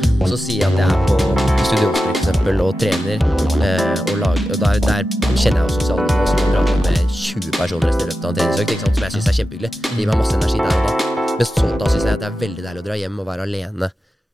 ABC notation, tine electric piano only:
X:1
M:4/4
L:1/16
Q:"Swing 16ths" 1/4=104
K:Ador
V:1 name="Tine electric piano"
z6 [CEFA]3 [CEFA] [CEFA]3 [CEFA] z2 | z6 [CEGB] z3 [CEGd] z4 z | z6 [DFAB]3 [DFAB] [DFAB]3 [DFAB] z2 | z6 [CEGB] z3 [CEGd] z4 z |
z6 [CEFA]3 [CEFA] [CEFA]3 [CEFA] z2 | [CEGB] z [CEGB]2 z12 |]